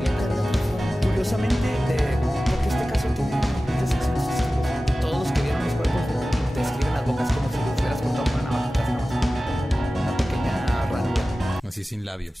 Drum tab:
HH |xxox-xoxxxox-xox|xxox-xoxxxox-xox|xxox-xoxxxox-xox|xxox-xoxxxox-xox|
CP |----x-------x---|----x-------x---|----x-------x---|----x-------x---|
SD |----o-------o---|----o-------o---|----o-------o---|----o-------o---|
BD |o---o---o---o---|o---o---o---o---|o---o---o---o---|o---o---o---o---|

HH |xxox-xoxxxox-xox|xxox-xoxxxox-xox|
CP |----x-------x---|----x-------x---|
SD |----o-------o---|----o-------o---|
BD |o---o---o---o---|o---o---o---o---|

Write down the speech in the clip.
Se alimentan de otra forma. Curiosamente, de, porque este caso tiene más de 600 testigos y todos los que vieron los cuerpos describen las bocas como si los hubieras cortado con una navajita así nomás. Una pequeña ranura. Así sin labios.